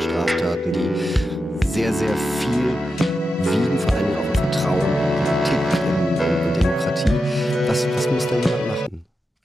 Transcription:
Already playing: baritone saxophone E2, tine electric piano B3 D4 F#4 G4 A4 B4
0.27 tine electric piano B4, finger snap
0.71 baritone saxophone F#2, tine electric piano E3 F#3 D4
1.16 baritone saxophone D#2, kick
1.62 baritone saxophone D2, tine electric piano F#3 C#4 E4, string section E4 F#4 E5, kick, closed hi-hat
2.08 closed hi-hat
2.53 closed hi-hat
2.98 tine electric piano E3 F#3 C#4 B4, snare, closed hi-hat
3.44 baritone saxophone F#2, tine electric piano A4, closed hi-hat
3.89 baritone saxophone D#2, tine electric piano C#5, kick, closed hi-hat
4.34 baritone saxophone D2, tine electric piano C#3 E3 F#3 E5, kick, closed hi-hat
4.80 tine electric piano D5, closed hi-hat
5.25 tine electric piano E5, closed hi-hat
5.71 tine electric piano E3 F#3 C#4 C#5, snare, closed hi-hat
6.16 baritone saxophone E2, tine electric piano B4, closed hi-hat
6.61 baritone saxophone C3, tine electric piano C#5, kick, closed hi-hat
7.07 baritone saxophone B2, tine electric piano C#3 D3 A3 D5, string section A3 B3 B4, kick, closed hi-hat
7.53 tine electric piano B4, closed hi-hat
7.97 tine electric piano A4, closed hi-hat
8.43 tine electric piano C#5, snare, closed hi-hat

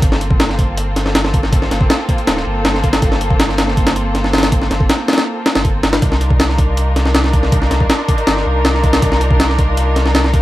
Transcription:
0.02 sub bass G1, string section A#3 C4 F4 A4, kick, closed hi-hat
0.12 snare
0.21 closed hi-hat
0.31 kick
0.40 snare, closed hi-hat
0.49 snare
0.59 kick, closed hi-hat
0.77 closed hi-hat
0.96 snare, closed hi-hat
1.06 snare
1.15 snare, closed hi-hat
1.25 snare
1.34 kick, closed hi-hat
1.43 snare
1.52 kick, closed hi-hat
1.62 snare
1.71 sub bass G1, snare, closed hi-hat
1.81 kick
1.90 snare, closed hi-hat
2.09 kick, closed hi-hat
2.18 closed hi-hat
2.27 sub bass D1, snare, closed hi-hat
2.37 snare
2.46 sub bass G1
2.65 snare, closed hi-hat
2.75 snare
2.84 kick, closed hi-hat
2.93 snare, closed hi-hat
3.02 sub bass G1, kick, closed hi-hat
3.12 snare
3.21 closed hi-hat
3.31 kick
3.40 snare, closed hi-hat
3.49 snare
3.58 snare, closed hi-hat
3.68 snare
3.77 kick, closed hi-hat
3.87 snare, closed hi-hat
3.96 closed hi-hat
4.15 snare, closed hi-hat
4.24 snare
4.33 snare, closed hi-hat
4.38 snare, closed hi-hat
4.43 snare, closed hi-hat
4.52 kick, closed hi-hat
4.62 snare
4.71 sub bass G1, snare, closed hi-hat
4.80 kick
4.90 snare, closed hi-hat
5.08 snare, closed hi-hat
5.13 snare, closed hi-hat
5.18 snare, closed hi-hat
5.46 snare, closed hi-hat
5.55 sub bass G1, snare, closed hi-hat
5.65 kick, closed hi-hat
5.83 sub bass G1, snare, closed hi-hat
5.93 snare, closed hi-hat
6.02 sub bass C2, string section D4 D#4 F4 A#4, kick, closed hi-hat
6.12 snare
6.21 closed hi-hat
6.30 kick
6.40 snare, closed hi-hat
6.49 snare
6.58 kick, closed hi-hat
6.77 closed hi-hat
6.96 snare, closed hi-hat
7.06 snare
7.15 snare, closed hi-hat
7.24 snare
7.33 kick, closed hi-hat
7.43 snare
7.52 kick, closed hi-hat
7.62 snare
7.71 sub bass C2, snare, closed hi-hat
7.80 kick
7.90 snare, closed hi-hat
8.08 kick, closed hi-hat
8.18 closed hi-hat
8.27 sub bass G1, snare, closed hi-hat
8.37 snare
8.46 sub bass C2
8.65 snare, closed hi-hat
8.74 snare
8.84 kick, closed hi-hat
8.93 snare, closed hi-hat
9.02 sub bass C2, kick, closed hi-hat
9.12 snare
9.21 closed hi-hat
9.31 kick
9.40 snare, closed hi-hat
9.49 snare
9.59 kick, closed hi-hat
9.77 closed hi-hat
9.96 snare, closed hi-hat
10.06 snare
10.15 snare, closed hi-hat
10.24 snare
10.34 kick, closed hi-hat

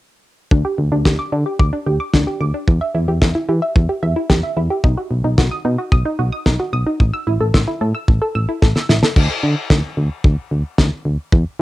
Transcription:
0.51 fm bass D2, synth pluck D4, kick
0.65 synth pluck G4
0.78 fm bass D2
0.92 fm bass D2, synth pluck D4
1.05 fm bass D2, synth pluck G4, kick, snare
1.19 synth pluck D6
1.32 fm bass D3, synth pluck D4
1.46 synth pluck G4
1.59 fm bass D2, synth pluck D6, kick
1.73 synth pluck D4
1.86 fm bass D2, synth pluck G4
2.00 synth pluck D6
2.13 fm bass D2, synth pluck D4, kick, snare
2.27 synth pluck G4
2.41 fm bass D2, synth pluck D6
2.54 synth pluck D4
2.68 fm bass E2, kick
2.81 synth pluck E5
2.95 fm bass E2, synth pluck E4
3.08 fm bass E2, synth pluck G4
3.22 fm bass E2, synth pluck E5, kick, snare
3.35 synth pluck E4
3.49 fm bass E3, synth pluck G4
3.62 synth pluck E5
3.76 fm bass E2, kick
3.89 synth pluck G4
4.03 fm bass E2, synth pluck E5
4.16 synth pluck E4
4.30 fm bass E2, synth pluck G4, kick, snare
4.43 synth pluck E5
4.57 fm bass E2, synth pluck E4
4.70 synth pluck G4
4.84 fm bass B1, synth pluck D#4, kick
4.97 synth pluck F#4
5.11 fm bass B1
5.24 fm bass B1, synth pluck D#4
5.38 fm bass B1, synth pluck F#4, kick, snare
5.51 synth pluck D#6
5.65 fm bass B2, synth pluck D#4
5.78 synth pluck F#4
5.92 fm bass B1, synth pluck D#6, kick
6.05 synth pluck D#4
6.19 fm bass B1, synth pluck F#4
6.32 synth pluck D#6
6.46 fm bass B1, synth pluck D#4, kick, snare
6.60 synth pluck F#4
6.73 fm bass B1, synth pluck D#6
6.86 synth pluck D#4
7.00 fm bass A1, kick
7.13 synth pluck E6
7.27 fm bass A1, synth pluck E4
7.40 fm bass A1, synth pluck A4
7.54 fm bass A1, synth pluck E6, kick, snare
7.68 synth pluck E4
7.81 fm bass A2, synth pluck A4
7.95 synth pluck E6
8.08 fm bass A1, kick
8.22 synth pluck A4
8.35 fm bass A1, synth pluck E6
8.49 synth pluck E4
8.62 fm bass A1, synth pluck A4, kick, snare
8.76 synth pluck E6, snare
8.89 fm bass A1, synth pluck E4, snare
9.03 synth pluck A4, snare
9.16 fm bass D2, kick, crash
9.43 fm bass D3
9.70 fm bass D2, kick, snare
9.97 fm bass D2
10.24 fm bass D2, kick
10.51 fm bass D2
10.78 fm bass D2, kick, snare
11.05 fm bass D2
11.32 fm bass E2, kick

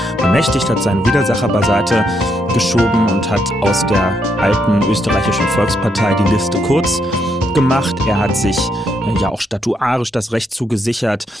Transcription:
Already playing: fingered electric bass A#1, trombone D#3, clean electric guitar D#4 C5
0.18 fingered electric bass A#1, trombone G3, steel-string acoustic guitar C4, clean electric guitar G4 C5, cross-stick, closed hi-hat, low agogo, shekere
0.24 clean electric guitar E5
0.33 clean electric guitar A#4, high conga
0.48 fingered electric bass C2, steel-string acoustic guitar C4, clean electric guitar C5, kick, shekere
0.61 fingered electric bass C2, cross-stick, high conga, low agogo
0.76 steel-string acoustic guitar D4, clean electric guitar A#4, closed hi-hat, shekere
0.91 high conga
1.05 fingered electric bass G2, clean electric guitar C5 G5, kick, cross-stick, low agogo, shekere
1.09 trombone C4
1.21 clean electric guitar C5
1.33 steel-string acoustic guitar C4, closed hi-hat, low conga, shekere
1.48 steel-string acoustic guitar D4, clean electric guitar D5, high conga
1.62 fingered electric bass F2, steel-string acoustic guitar C4, clean electric guitar C5 F5 A#5, kick, cross-stick, low agogo, shekere
1.67 trombone F4
1.90 steel-string acoustic guitar D4, clean electric guitar A#4 G5, closed hi-hat, shekere
1.96 trombone A#3
2.06 fingered electric bass F2, low conga
2.20 clean electric guitar C5, kick, cross-stick, low agogo, shekere
2.48 fingered electric bass F2, steel-string acoustic guitar C4, clean electric guitar C5, closed hi-hat, low conga, low agogo, shekere
2.64 high conga
2.78 trombone A#3, steel-string acoustic guitar C4, clean electric guitar A#4 F5, kick, shekere
2.94 fingered electric bass F2, cross-stick, low agogo
3.08 steel-string acoustic guitar D4, clean electric guitar C5, closed hi-hat, shekere
3.21 clean electric guitar A#4, high conga
3.36 fingered electric bass C2, clean electric guitar A#4, kick, cross-stick, low agogo, shekere
3.51 clean electric guitar A4
3.64 steel-string acoustic guitar C4, clean electric guitar D4 G4 A#4, closed hi-hat, low conga, shekere
3.69 trombone D3
3.81 steel-string acoustic guitar D4, high conga
3.92 fingered electric bass A#1, trombone F3, steel-string acoustic guitar C4, clean electric guitar F4 C5, kick, cross-stick, low agogo, shekere
4.22 steel-string acoustic guitar D4, clean electric guitar D5, closed hi-hat, shekere
4.38 fingered electric bass A#1, trombone D3, clean electric guitar D4 A#4 C5, low conga
4.52 clean electric guitar D5, kick, cross-stick, low agogo, shekere
4.81 fingered electric bass A#1, steel-string acoustic guitar C4, clean electric guitar C5, cross-stick, closed hi-hat, low conga, low agogo, shekere
4.97 high conga
5.09 fingered electric bass C2, trombone G3, steel-string acoustic guitar C4, clean electric guitar G4 C5 D5, kick, shekere
5.25 fingered electric bass C2, cross-stick, high conga, low agogo
5.38 trombone E3, steel-string acoustic guitar D4, clean electric guitar E4 A#4 C5, closed hi-hat, shekere
5.54 high conga
5.68 fingered electric bass G2, kick, cross-stick, low agogo, shekere
5.83 muted clean electric guitar stroke
5.96 trombone F3, clean electric guitar F4 A#4, closed hi-hat, low conga, shekere
6.11 steel-string acoustic guitar D4, clean electric guitar D5, high conga
6.25 fingered electric bass F2, steel-string acoustic guitar C4, clean electric guitar C5, kick, cross-stick, low agogo, shekere
6.55 steel-string acoustic guitar D4, clean electric guitar F4, closed hi-hat, shekere
6.69 fingered electric bass F2, high conga
6.83 clean electric guitar C5, kick, cross-stick, low agogo, shekere
7.12 fingered electric bass F2, steel-string acoustic guitar C4, clean electric guitar C5, cross-stick, closed hi-hat, low conga, low agogo, shekere
7.27 high conga
7.41 clean electric guitar A#4, muted steel-string acoustic guitar stroke, kick, shekere
7.56 fingered electric bass F2, cross-stick, high conga, low agogo
7.70 steel-string acoustic guitar D4, clean electric guitar C5, closed hi-hat, shekere
7.85 clean electric guitar A#4, high conga
8.00 fingered electric bass C2, clean electric guitar A#4, kick, high tom, low agogo, shekere
8.16 clean electric guitar A4
8.28 steel-string acoustic guitar C4, clean electric guitar G4, mid tom, low conga, shekere
8.42 steel-string acoustic guitar D4, kick, high conga
8.57 fingered electric bass A#1, steel-string acoustic guitar C4, clean electric guitar A#4, kick, cross-stick, low agogo
8.86 fingered electric bass A#1, steel-string acoustic guitar D4, clean electric guitar C5, closed hi-hat, high conga
9.02 clean electric guitar A#4
9.15 clean electric guitar A#4, kick, cross-stick, high conga, low agogo

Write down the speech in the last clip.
bemächtigt, hat seinen Widersacher beiseite geschoben und hat aus der alten österreichischen Volkspartei die Liste kurz gemacht. Er hat sich äh, ja auch statuarisch das Recht zugesichert,